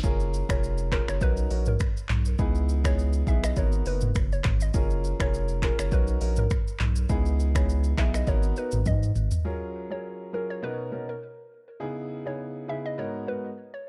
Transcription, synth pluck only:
0.50 0.61 C#5 medium
0.93 1.06 A#4 medium
1.09 1.20 C#5 medium
1.22 1.36 B4 loud
1.68 1.79 A#4 medium
2.86 2.96 C#5 medium
3.28 3.41 E5 medium
3.44 3.55 D#5 medium
3.58 3.71 C#5 medium
3.87 4.00 B4 medium
4.33 4.43 C#5 medium
4.62 4.73 D#5 medium
5.21 5.32 C#5 medium
5.64 5.77 A#4 medium
5.80 5.90 C#5 medium
5.93 6.06 B4 medium
6.39 6.49 A#4 medium
7.56 7.67 C#5 medium
7.99 8.12 E5 medium
8.15 8.26 D#5 medium
8.28 8.42 C#5 medium
8.58 8.71 B4 medium
8.87 9.29 D#5 medium
9.92 10.02 C#5 medium
10.34 10.47 A#4 medium
10.50 10.61 C#5 medium
10.63 10.77 B4 loud
11.09 11.20 A#4 medium
12.27 12.38 C#5 medium
12.69 12.83 E5 medium
12.86 12.96 D#5 medium
12.99 13.12 C#5 medium
13.28 13.42 B4 medium
13.74 13.85 C#5 medium

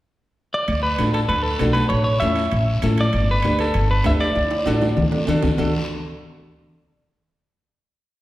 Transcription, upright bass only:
0.68 0.93 D2 medium
0.98 1.23 A1 medium
1.29 1.54 D2 medium
1.60 1.85 B1 medium
1.90 2.15 A1 medium
2.21 2.46 E2 medium
2.52 2.77 A1 medium
2.83 3.07 A1 medium
3.14 3.38 G1 medium
3.45 3.69 D2 medium
3.75 3.99 G1 medium
4.06 4.30 D2 medium
4.36 4.61 D2 medium
4.66 4.91 A1 medium
4.97 5.22 D2 medium
5.28 5.41 E2 medium
5.43 5.57 D2 medium
5.58 5.72 D2 medium

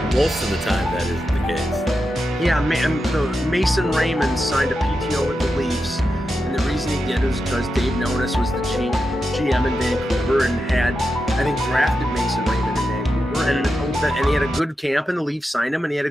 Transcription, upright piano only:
0.70 0.84 G5 medium
0.82 0.85 G#5 medium
0.82 1.42 A5 medium
1.43 1.72 G5 medium
1.72 1.86 D5 medium
1.87 3.01 B4 medium
1.87 3.02 D#5 medium
3.63 3.83 A5 medium
3.84 4.03 A4 medium
4.01 4.21 B4 medium
4.17 4.21 G#5 medium
4.21 4.41 A5 medium
4.40 4.60 A4 medium
4.63 4.81 B4 medium
4.76 4.80 G#5 medium
4.81 5.00 A5 loud
5.01 5.20 A4 medium
5.21 5.39 B4 medium
5.40 5.69 B4 medium
8.34 8.54 A5 medium
8.54 8.73 A4 medium
8.74 8.93 B4 medium
8.89 8.93 G#5 medium
8.94 9.13 A5 loud
9.13 9.32 A4 medium
9.33 9.52 B4 medium
9.48 9.52 G#5 medium
9.52 9.71 A5 medium
9.72 9.91 A4 medium
9.92 10.09 B4 medium
10.11 10.40 B4 loud
10.96 10.99 G#5 medium
11.01 11.14 A5 loud
11.15 11.29 B5 medium
11.31 11.44 G5 medium
11.46 11.59 A5 medium
11.60 11.73 B5 medium
11.74 11.86 A5 medium
11.83 11.87 G#5 medium
11.88 12.02 A5 loud
12.04 12.17 B5 medium
12.18 12.32 A5 medium
12.29 12.32 G#5 medium
12.34 12.47 A5 medium
12.48 12.61 B5 medium
12.63 12.76 A5 medium
12.77 13.34 B5 loud
13.95 14.08 A5 medium
14.11 14.24 B5 medium
14.22 14.25 C#6 medium
14.27 14.61 D6 medium

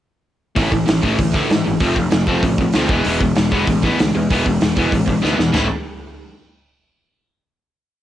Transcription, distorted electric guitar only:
0.55 0.70 A2 medium
0.55 0.71 E3 loud
0.55 0.72 A3 medium
0.71 0.85 A2 medium
0.71 0.86 E3 medium
0.86 1.01 A2 medium
0.86 1.02 E3 medium
1.02 1.17 A2 medium
1.02 1.17 E3 loud
1.02 1.19 A3 medium
1.18 1.32 A2 medium
1.18 1.33 E3 medium
1.34 1.49 A2 loud
1.34 1.50 E3 loud
1.34 1.50 A3 loud
1.50 1.64 A2 medium
1.50 1.65 E3 medium
1.65 1.80 A2 medium
1.65 1.80 E3 medium
1.80 1.95 F3 loud
1.80 1.95 A3 loud
1.80 1.97 C4 loud
1.96 2.10 F3 medium
1.96 2.11 A3 medium
2.12 2.26 F3 medium
2.12 2.27 A3 medium
2.28 2.43 F3 medium
2.28 2.43 A3 medium
2.28 2.43 C4 medium
2.45 2.58 F3 medium
2.45 2.59 A3 medium
2.61 2.74 F3 medium
2.61 2.74 A3 medium
2.75 2.90 F3 medium
2.75 2.90 A3 medium
2.75 2.91 C4 medium
2.90 3.05 E3 medium
2.90 3.05 G#3 loud
2.90 3.06 B3 loud
3.06 3.20 E3 loud
3.06 3.21 G#3 loud
3.06 3.21 B3 loud
3.21 3.35 E3 medium
3.21 3.35 G#3 medium
3.36 3.50 E3 medium
3.36 3.51 G#3 medium
3.51 3.65 E3 medium
3.51 3.66 G#3 medium
3.51 3.67 B3 medium
3.67 3.81 E3 medium
3.67 3.82 G#3 medium
3.84 3.98 E3 medium
3.84 3.99 G#3 medium
3.84 3.99 B3 loud
3.99 4.13 E3 medium
3.99 4.13 G#3 medium
4.15 4.28 E3 medium
4.15 4.29 G#3 medium
4.31 4.45 E3 medium
4.31 4.45 G#3 medium
4.31 4.46 B3 loud
4.46 4.60 E3 medium
4.46 4.60 G#3 medium
4.63 4.76 E3 medium
4.63 4.76 G#3 medium
4.77 4.91 E3 medium
4.77 4.92 G#3 medium
4.77 4.92 B3 loud
4.94 5.07 E3 medium
4.94 5.07 G#3 medium
5.09 5.21 E3 medium
5.09 5.22 G#3 medium
5.22 5.37 E3 medium
5.22 5.37 G#3 medium
5.22 5.38 B3 medium
5.38 5.52 E3 medium
5.38 5.52 G#3 medium
5.53 5.66 A2 medium
5.53 5.66 E3 loud
5.53 5.66 A3 medium
5.53 5.66 C4 loud
5.53 5.67 E4 loud

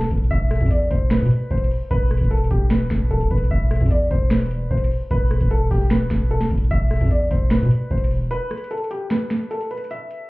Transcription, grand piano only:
0.31 0.68 E5 loud
0.71 0.86 D5 medium
0.91 1.06 C5 medium
1.11 1.48 B4 medium
1.51 1.66 C5 medium
1.91 2.28 B4 loud
2.31 2.46 A4 medium
2.51 2.66 G4 medium
2.71 3.08 B4 medium
3.11 3.26 A4 medium
3.31 3.46 B4 medium
3.51 3.88 E5 medium
3.91 4.06 D5 medium
4.11 4.26 C5 medium
4.31 4.68 B4 medium
4.71 4.86 C5 medium
5.11 5.48 B4 loud
5.51 5.66 A4 medium
5.71 5.86 G4 medium
5.91 6.28 B4 medium
6.31 6.46 A4 medium
6.71 7.08 E5 loud
7.11 7.26 D5 medium
7.31 7.46 C5 medium
7.51 7.88 B4 medium
7.91 8.06 C5 medium
8.31 8.68 B4 loud
8.71 8.86 A4 medium
8.91 9.06 G4 medium
9.11 9.48 B4 medium
9.51 9.66 A4 medium
9.71 9.86 B4 medium
9.91 10.28 E5 medium

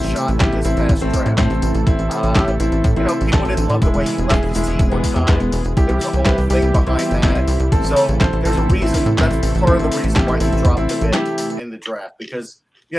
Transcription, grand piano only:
0.00 0.23 C4 medium
0.00 0.23 E4 loud
0.41 0.56 E4 medium
0.41 0.56 G4 medium
0.65 0.89 C4 medium
0.65 0.89 E4 loud
1.01 1.25 A3 medium
1.01 1.25 C4 medium
1.38 1.70 A3 medium
1.38 1.70 C4 loud
1.87 2.18 C4 medium
1.87 2.18 E4 loud
2.36 2.51 E4 medium
2.36 2.51 G4 medium
2.60 2.84 C4 medium
2.60 2.84 E4 loud
2.96 3.20 C4 medium
2.96 3.20 E4 medium
3.33 3.65 C4 medium
3.33 3.65 A4 medium
3.82 4.14 G#3 medium
3.82 4.14 E4 medium
4.31 4.47 E4 medium
4.31 4.47 G#4 medium
4.55 4.79 G#3 medium
4.55 4.79 E4 medium
4.92 5.15 G#3 medium
4.92 5.15 B3 loud
5.28 5.60 G#3 medium
5.28 5.60 B3 medium
5.77 6.09 E4 medium
5.77 6.09 G4 loud
6.26 6.42 G4 medium
6.26 6.42 B4 medium
6.50 6.74 E4 medium
6.50 6.74 G4 medium
6.87 7.11 C4 medium
6.87 7.11 E4 medium
7.23 7.55 C4 medium
7.23 7.55 E4 medium
7.72 8.04 C4 medium
7.72 8.04 A4 loud
8.21 8.37 A4 medium
8.21 8.37 C5 medium
8.45 8.69 C4 medium
8.45 8.69 A4 medium
8.82 9.06 C4 medium
8.82 9.06 E4 medium
9.18 9.50 C4 medium
9.18 9.50 E4 medium
9.67 9.99 C4 medium
9.67 9.99 E4 loud
10.16 10.32 E4 medium
10.16 10.32 G4 medium
10.40 10.64 C4 medium
10.40 10.64 E4 medium
10.77 11.01 C4 medium
10.77 11.01 E4 loud
11.14 11.45 E4 medium
11.14 11.45 G4 medium

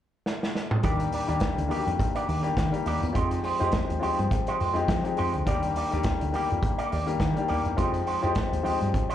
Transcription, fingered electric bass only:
0.84 1.06 D#2 medium
1.29 1.38 D#2 medium
1.58 1.68 D2 medium
1.87 1.97 F2 medium
2.29 2.51 D#2 medium
2.57 2.70 D#3 medium
2.86 2.98 D#2 medium
3.03 3.13 E2 medium
3.16 3.38 F2 medium
3.61 3.71 F2 medium
3.90 4.00 D#2 medium
4.19 4.29 G2 medium
4.61 4.82 F2 medium
4.89 5.01 F3 loud
5.19 5.31 F2 medium
5.35 5.45 D2 medium
5.47 5.69 D#2 medium
5.93 6.02 D#2 medium
6.22 6.31 D2 medium
6.52 6.61 F2 medium
6.93 7.14 D#2 medium
7.20 7.33 D#3 loud
7.50 7.62 D#2 medium
7.66 7.75 E2 medium
7.78 8.00 F2 medium
8.23 8.33 F2 medium
8.52 8.62 D#2 medium
8.82 8.91 G2 medium

